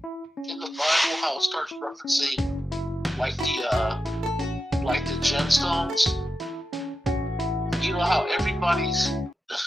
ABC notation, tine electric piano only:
X:1
M:7/8
L:1/8
Q:1/4=90
K:F#m
V:1 name="Tine electric piano"
E C2 E F E C | C E2 F F E C | C E2 F F E C | C E2 F F E C |]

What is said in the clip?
in the Bible how it starts referencing, like the uh, like the gemstones? You know how everybody's